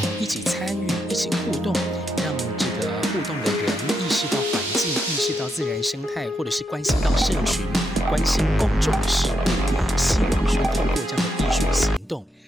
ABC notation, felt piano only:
X:1
M:4/4
L:1/8
Q:1/4=140
K:Fm
V:1 name="Felt piano"
c z c3 B3 | c z c3 B3 | A z B2 A z B2 | A z A z A A A A |
z8 | z8 | z8 |]